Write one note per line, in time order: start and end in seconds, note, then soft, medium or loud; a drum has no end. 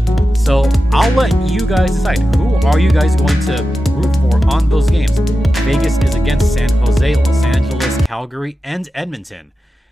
0.00 1.56 A1 loud
0.00 4.38 F#3 medium
0.00 8.06 A3 medium
0.00 2.14 E4 medium
0.00 8.06 C#5 medium
0.07 0.17 F#3 medium
0.07 closed hi-hat soft
0.18 0.30 G#3 medium
0.18 kick loud
0.35 closed hi-hat soft
0.46 0.62 C#4 medium
0.46 closed hi-hat medium
0.64 0.74 C#4 loud
0.64 closed hi-hat soft
0.71 kick loud
0.71 closed hi-hat soft
0.74 closed hi-hat medium
0.92 0.96 A3 medium
0.92 closed hi-hat soft
1.03 1.15 C#4 medium
1.03 clap loud
1.03 closed hi-hat medium
1.20 closed hi-hat soft
1.31 1.43 F#3 medium
1.31 kick loud
1.31 closed hi-hat medium
1.49 1.56 F#3 medium
1.49 closed hi-hat soft
1.59 2.13 E1 medium
1.59 closed hi-hat medium
1.77 1.87 F#3 loud
1.77 kick loud
1.77 closed hi-hat soft
1.88 2.00 G#3 medium
1.88 closed hi-hat medium
2.05 closed hi-hat soft
2.16 2.57 A1 loud
2.16 2.32 C#4 medium
2.16 4.40 D#4 medium
2.16 closed hi-hat medium
2.33 2.44 C#4 loud
2.33 kick loud
2.33 closed hi-hat soft
2.62 4.39 C#2 loud
2.62 2.66 A3 medium
2.62 closed hi-hat soft
2.73 2.85 C#4 medium
2.73 closed hi-hat medium
2.90 kick loud
3.01 3.13 F#3 loud
3.01 closed hi-hat medium
3.18 3.26 F#3 medium
3.18 closed hi-hat soft
3.29 kick loud
3.29 clap loud
3.29 closed hi-hat medium
3.47 3.57 F#3 loud
3.47 closed hi-hat soft
3.57 3.70 G#3 medium
3.57 closed hi-hat medium
3.75 closed hi-hat soft
3.86 4.02 C#4 medium
3.86 kick loud
3.86 closed hi-hat loud
4.03 4.13 C#4 loud
4.03 closed hi-hat soft
4.14 closed hi-hat medium
4.32 4.36 A3 medium
4.32 closed hi-hat soft
4.42 6.09 A1 loud
4.42 8.06 G#3 medium
4.42 8.06 C#4 medium
4.42 4.54 E4 medium
4.42 kick loud
4.51 closed hi-hat medium
4.60 closed hi-hat soft
4.71 4.83 G#3 loud
4.88 4.96 G#3 medium
4.88 kick loud
4.88 closed hi-hat soft
5.08 closed hi-hat medium
5.17 5.27 G#3 loud
5.17 closed hi-hat soft
5.27 5.39 A3 medium
5.27 closed hi-hat medium
5.45 kick loud
5.56 5.72 E4 medium
5.56 clap loud
5.56 closed hi-hat medium
5.73 5.83 E4 loud
5.73 closed hi-hat soft
5.80 closed hi-hat soft
5.84 closed hi-hat medium
6.01 6.06 C#4 medium
6.01 kick loud
6.07 closed hi-hat soft
6.12 6.66 E1 medium
6.12 6.24 E4 medium
6.12 closed hi-hat medium
6.30 closed hi-hat soft
6.40 6.53 G#3 loud
6.40 kick loud
6.40 closed hi-hat medium
6.58 6.65 G#3 medium
6.58 closed hi-hat soft
6.69 7.10 A1 loud
6.69 closed hi-hat medium
6.86 6.97 G#3 loud
6.86 closed hi-hat soft
6.97 7.09 A3 medium
6.97 kick loud
6.97 closed hi-hat soft
7.15 8.06 C#2 loud
7.15 closed hi-hat soft
7.25 7.42 E4 medium
7.25 closed hi-hat medium
7.43 7.53 E4 loud
7.43 closed hi-hat soft
7.54 kick loud
7.54 closed hi-hat medium
7.71 7.76 C#4 medium
7.71 closed hi-hat soft
7.82 7.94 E4 medium
7.82 clap loud
7.82 closed hi-hat medium
7.99 kick loud
7.99 closed hi-hat soft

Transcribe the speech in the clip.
So I'll let you guys decide who are you guys going to root for on those games. Vegas is against San Jose, Los Angeles, Calgary, and Edmonton,